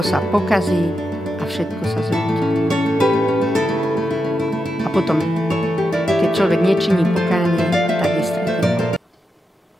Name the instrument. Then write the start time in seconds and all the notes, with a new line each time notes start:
nylon-string guitar
0.05 F#2 F#4 A4
0.22 A3
0.38 F#3
0.52 A3
0.67 D4
0.83 F#3
0.98 D4
1.12 A3
1.26 D4
1.40 A3
1.55 D4
1.70 A3
1.84 A2
1.98 A3
2.12 E3 E4 A4
2.29 A3
2.42 C#4
2.56 E3
2.70 C#4 A4 C#5
2.86 A3
3.00 C#4 G4 B4
3.13 A3
3.28 C#4
3.41 A3
3.55 C#3 E4 A4
3.69 A3
3.83 C#4
3.97 A3
4.11 E4
4.24 C#4
4.39 E4
4.52 A3
4.65 E4
4.79 A3
4.94 E4
5.07 A3
5.20 E3
5.36 A3
5.50 E4 A4 C#5
5.63 A3
5.78 G4
5.92 E4 A#4 D5
6.08 G4 C#5 E5
6.24 A3
6.36 G4 A4 C#5
6.50 A3
6.64 G4
6.77 A3
6.90 F3
7.05 A3
7.16 F4 A4 C5
7.31 A3
7.45 F4
7.58 A3 C5 E5
7.72 F4 D5 F5
7.88 A3 C5 E5
8.04 F4 A4 D5
8.19 A3
8.33 F4
8.47 A3 C5 E5
8.62 A#2 A#4 D5
8.79 A#3 A4 C5
8.93 F3 A#4